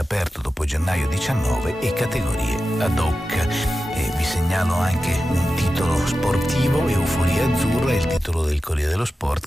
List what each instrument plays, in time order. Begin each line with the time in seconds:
0.77 double bass section A1, cello section A2, viola section C#4, violin section A4 E5
1.31 viola section B3
1.82 viola section C#4, violin section B4
2.33 violin section A4
2.84 violin section F#4 F#5
3.34 violin section G#4
3.86 viola section A3, violin section A4
4.36 viola section A3
4.82 double bass section E1, cello section E2, viola section B3, violin section E5
5.32 viola section C#4
5.80 viola section D4, violin section B4 D5
6.31 viola section D4
6.80 viola section C#4, violin section G#4 E5
7.34 violin section A4
7.86 viola section B3, violin section B4 E5